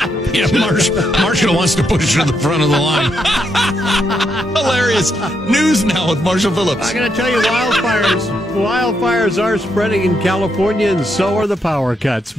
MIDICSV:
0, 0, Header, 1, 11, 480
1, 0, Start_track
1, 0, Key_signature, -1, "minor"
1, 0, Tempo, 1067616
1, 39, Time_signature, 3, 2, 24, 8
1, 1958, Tempo, 1043478
1, 5213, End_track
2, 0, Start_track
2, 0, Title_t, "Flute section"
2, 0, Program_c, 0, 73
2, 31, Note_on_c, 0, 86, 71
2, 982, Note_off_c, 0, 86, 0
2, 999, Note_on_c, 0, 86, 67
2, 1472, Note_off_c, 0, 86, 0
2, 1477, Note_on_c, 0, 87, 67
2, 2797, Note_off_c, 0, 87, 0
2, 2915, Note_on_c, 0, 85, 74
2, 3860, Note_off_c, 0, 85, 0
2, 3881, Note_on_c, 0, 86, 67
2, 4359, Note_on_c, 0, 88, 70
2, 4360, Note_off_c, 0, 86, 0
2, 4827, Note_off_c, 0, 88, 0
2, 4832, Note_on_c, 0, 88, 65
2, 5213, Note_off_c, 0, 88, 0
2, 5213, End_track
3, 0, Start_track
3, 0, Title_t, "Violin section"
3, 0, Program_c, 1, 48
3, 38, Note_on_c, 1, 86, 58
3, 276, Note_off_c, 1, 86, 0
3, 282, Note_on_c, 1, 86, 64
3, 520, Note_off_c, 1, 86, 0
3, 522, Note_on_c, 1, 84, 61
3, 1483, Note_off_c, 1, 84, 0
3, 1489, Note_on_c, 1, 82, 62
3, 1952, Note_on_c, 1, 87, 63
3, 1960, Note_off_c, 1, 82, 0
3, 2913, Note_off_c, 1, 87, 0
3, 2915, Note_on_c, 1, 85, 60
3, 3149, Note_off_c, 1, 85, 0
3, 3149, Note_on_c, 1, 88, 61
3, 3862, Note_off_c, 1, 88, 0
3, 3875, Note_on_c, 1, 86, 58
3, 4347, Note_off_c, 1, 86, 0
3, 4360, Note_on_c, 1, 84, 58
3, 5213, Note_off_c, 1, 84, 0
3, 5213, End_track
4, 0, Start_track
4, 0, Title_t, "Oboe"
4, 0, Program_c, 2, 68
4, 38, Note_on_c, 2, 81, 69
4, 985, Note_off_c, 2, 81, 0
4, 1004, Note_on_c, 2, 81, 71
4, 1354, Note_off_c, 2, 81, 0
4, 1491, Note_on_c, 2, 82, 65
4, 2900, Note_off_c, 2, 82, 0
4, 2928, Note_on_c, 2, 81, 73
4, 3867, Note_off_c, 2, 81, 0
4, 3890, Note_on_c, 2, 82, 71
4, 4234, Note_off_c, 2, 82, 0
4, 4367, Note_on_c, 2, 82, 68
4, 4822, Note_off_c, 2, 82, 0
4, 4838, Note_on_c, 2, 82, 66
4, 5213, Note_off_c, 2, 82, 0
4, 5213, End_track
5, 0, Start_track
5, 0, Title_t, "Clarinet"
5, 0, Program_c, 3, 71
5, 37, Note_on_c, 3, 69, 90
5, 526, Note_on_c, 3, 67, 81
5, 533, Note_off_c, 3, 69, 0
5, 889, Note_on_c, 3, 64, 77
5, 896, Note_off_c, 3, 67, 0
5, 1006, Note_off_c, 3, 64, 0
5, 1010, Note_on_c, 3, 65, 80
5, 1357, Note_off_c, 3, 65, 0
5, 1486, Note_on_c, 3, 67, 83
5, 2083, Note_on_c, 3, 69, 71
5, 2090, Note_off_c, 3, 67, 0
5, 2202, Note_on_c, 3, 70, 82
5, 2209, Note_off_c, 3, 69, 0
5, 2440, Note_off_c, 3, 70, 0
5, 2442, Note_on_c, 3, 72, 81
5, 2690, Note_on_c, 3, 70, 74
5, 2697, Note_off_c, 3, 72, 0
5, 2808, Note_on_c, 3, 67, 79
5, 2815, Note_off_c, 3, 70, 0
5, 2928, Note_on_c, 3, 69, 92
5, 2935, Note_off_c, 3, 67, 0
5, 3643, Note_on_c, 3, 67, 79
5, 3650, Note_off_c, 3, 69, 0
5, 3766, Note_on_c, 3, 64, 76
5, 3773, Note_off_c, 3, 67, 0
5, 3881, Note_on_c, 3, 65, 78
5, 3888, Note_off_c, 3, 64, 0
5, 4237, Note_off_c, 3, 65, 0
5, 4360, Note_on_c, 3, 67, 80
5, 4723, Note_on_c, 3, 72, 83
5, 4730, Note_off_c, 3, 67, 0
5, 4838, Note_on_c, 3, 76, 78
5, 4845, Note_off_c, 3, 72, 0
5, 4957, Note_on_c, 3, 77, 86
5, 4964, Note_off_c, 3, 76, 0
5, 5073, Note_on_c, 3, 79, 84
5, 5080, Note_off_c, 3, 77, 0
5, 5195, Note_on_c, 3, 81, 85
5, 5202, Note_off_c, 3, 79, 0
5, 5213, Note_off_c, 3, 81, 0
5, 5213, End_track
6, 0, Start_track
6, 0, Title_t, "Violin section"
6, 0, Program_c, 4, 48
6, 39, Note_on_c, 4, 69, 78
6, 517, Note_on_c, 4, 67, 67
6, 524, Note_off_c, 4, 69, 0
6, 878, Note_on_c, 4, 64, 67
6, 880, Note_off_c, 4, 67, 0
6, 998, Note_off_c, 4, 64, 0
6, 1009, Note_on_c, 4, 65, 77
6, 1487, Note_off_c, 4, 65, 0
6, 1492, Note_on_c, 4, 67, 77
6, 2078, Note_on_c, 4, 69, 63
6, 2081, Note_off_c, 4, 67, 0
6, 2197, Note_off_c, 4, 69, 0
6, 2201, Note_on_c, 4, 70, 63
6, 2439, Note_off_c, 4, 70, 0
6, 2442, Note_on_c, 4, 72, 77
6, 2673, Note_on_c, 4, 70, 68
6, 2675, Note_off_c, 4, 72, 0
6, 2791, Note_on_c, 4, 67, 67
6, 2794, Note_off_c, 4, 70, 0
6, 2913, Note_off_c, 4, 67, 0
6, 2917, Note_on_c, 4, 69, 80
6, 3633, Note_on_c, 4, 67, 58
6, 3637, Note_off_c, 4, 69, 0
6, 3754, Note_off_c, 4, 67, 0
6, 3763, Note_on_c, 4, 64, 74
6, 3877, Note_on_c, 4, 65, 76
6, 3879, Note_off_c, 4, 64, 0
6, 4358, Note_off_c, 4, 65, 0
6, 4358, Note_on_c, 4, 67, 75
6, 4715, Note_on_c, 4, 72, 69
6, 4716, Note_off_c, 4, 67, 0
6, 4835, Note_off_c, 4, 72, 0
6, 4835, Note_on_c, 4, 76, 78
6, 4946, Note_on_c, 4, 77, 70
6, 4956, Note_off_c, 4, 76, 0
6, 5070, Note_on_c, 4, 79, 75
6, 5072, Note_off_c, 4, 77, 0
6, 5196, Note_off_c, 4, 79, 0
6, 5213, End_track
7, 0, Start_track
7, 0, Title_t, "Viola section"
7, 0, Program_c, 5, 48
7, 0, Note_on_c, 5, 65, 81
7, 504, Note_off_c, 5, 65, 0
7, 521, Note_on_c, 5, 62, 73
7, 1002, Note_off_c, 5, 62, 0
7, 1002, Note_on_c, 5, 60, 64
7, 1474, Note_off_c, 5, 60, 0
7, 1485, Note_on_c, 5, 58, 66
7, 1722, Note_off_c, 5, 58, 0
7, 1728, Note_on_c, 5, 62, 68
7, 1960, Note_off_c, 5, 62, 0
7, 1964, Note_on_c, 5, 63, 62
7, 2434, Note_off_c, 5, 63, 0
7, 2440, Note_on_c, 5, 63, 65
7, 2907, Note_off_c, 5, 63, 0
7, 2923, Note_on_c, 5, 61, 74
7, 3398, Note_off_c, 5, 61, 0
7, 3399, Note_on_c, 5, 64, 72
7, 3881, Note_off_c, 5, 64, 0
7, 3885, Note_on_c, 5, 62, 66
7, 4120, Note_off_c, 5, 62, 0
7, 4126, Note_on_c, 5, 62, 67
7, 4357, Note_off_c, 5, 62, 0
7, 4366, Note_on_c, 5, 64, 78
7, 4840, Note_off_c, 5, 64, 0
7, 4843, Note_on_c, 5, 60, 72
7, 5213, Note_off_c, 5, 60, 0
7, 5213, End_track
8, 0, Start_track
8, 0, Title_t, "French horn section"
8, 0, Program_c, 6, 60
8, 35, Note_on_c, 6, 57, 86
8, 522, Note_off_c, 6, 57, 0
8, 526, Note_on_c, 6, 55, 76
8, 885, Note_off_c, 6, 55, 0
8, 889, Note_on_c, 6, 52, 59
8, 1005, Note_on_c, 6, 53, 74
8, 1006, Note_off_c, 6, 52, 0
8, 1407, Note_off_c, 6, 53, 0
8, 1483, Note_on_c, 6, 55, 77
8, 2064, Note_off_c, 6, 55, 0
8, 2076, Note_on_c, 6, 57, 68
8, 2194, Note_off_c, 6, 57, 0
8, 2202, Note_on_c, 6, 58, 67
8, 2440, Note_off_c, 6, 58, 0
8, 2441, Note_on_c, 6, 60, 74
8, 2672, Note_on_c, 6, 58, 75
8, 2679, Note_off_c, 6, 60, 0
8, 2794, Note_off_c, 6, 58, 0
8, 2795, Note_on_c, 6, 55, 64
8, 2915, Note_off_c, 6, 55, 0
8, 2919, Note_on_c, 6, 57, 86
8, 3624, Note_off_c, 6, 57, 0
8, 3645, Note_on_c, 6, 55, 68
8, 3762, Note_off_c, 6, 55, 0
8, 3773, Note_on_c, 6, 52, 61
8, 3886, Note_off_c, 6, 52, 0
8, 3887, Note_on_c, 6, 53, 75
8, 4356, Note_on_c, 6, 55, 77
8, 4362, Note_off_c, 6, 53, 0
8, 4639, Note_off_c, 6, 55, 0
8, 4717, Note_on_c, 6, 60, 70
8, 4834, Note_off_c, 6, 60, 0
8, 4838, Note_on_c, 6, 64, 75
8, 4954, Note_on_c, 6, 65, 69
8, 4957, Note_off_c, 6, 64, 0
8, 5074, Note_on_c, 6, 67, 67
8, 5076, Note_off_c, 6, 65, 0
8, 5197, Note_off_c, 6, 67, 0
8, 5213, End_track
9, 0, Start_track
9, 0, Title_t, "Bassoon"
9, 0, Program_c, 7, 70
9, 44, Note_on_c, 7, 53, 67
9, 988, Note_off_c, 7, 53, 0
9, 1007, Note_on_c, 7, 53, 57
9, 1356, Note_off_c, 7, 53, 0
9, 1489, Note_on_c, 7, 55, 57
9, 2899, Note_off_c, 7, 55, 0
9, 2922, Note_on_c, 7, 55, 59
9, 3887, Note_on_c, 7, 53, 64
9, 3894, Note_off_c, 7, 55, 0
9, 4240, Note_off_c, 7, 53, 0
9, 4366, Note_on_c, 7, 52, 56
9, 4821, Note_off_c, 7, 52, 0
9, 4842, Note_on_c, 7, 52, 70
9, 5213, Note_off_c, 7, 52, 0
9, 5213, End_track
10, 0, Start_track
10, 0, Title_t, "Cello section"
10, 0, Program_c, 8, 48
10, 40, Note_on_c, 8, 41, 66
10, 1467, Note_off_c, 8, 41, 0
10, 1488, Note_on_c, 8, 43, 62
10, 2899, Note_off_c, 8, 43, 0
10, 2921, Note_on_c, 8, 45, 68
10, 3863, Note_off_c, 8, 45, 0
10, 3880, Note_on_c, 8, 46, 72
10, 4359, Note_off_c, 8, 46, 0
10, 4365, Note_on_c, 8, 43, 65
10, 5213, Note_off_c, 8, 43, 0
10, 5213, End_track
11, 0, Start_track
11, 0, Title_t, "Double bass section"
11, 0, Program_c, 10, 48
11, 41, Note_on_c, 10, 29, 79
11, 1467, Note_off_c, 10, 29, 0
11, 1485, Note_on_c, 10, 31, 67
11, 2897, Note_off_c, 10, 31, 0
11, 2919, Note_on_c, 10, 33, 72
11, 3862, Note_off_c, 10, 33, 0
11, 3888, Note_on_c, 10, 34, 68
11, 4363, Note_off_c, 10, 34, 0
11, 4363, Note_on_c, 10, 31, 75
11, 5213, Note_off_c, 10, 31, 0
11, 5213, End_track
0, 0, End_of_file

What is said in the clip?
Yeah, Marsh, Marshall wants to push to the front of the line. Hilarious news now with Marshall Phillips. I got to tell you, wildfires. wildfires are spreading in California, and so are the power cuts.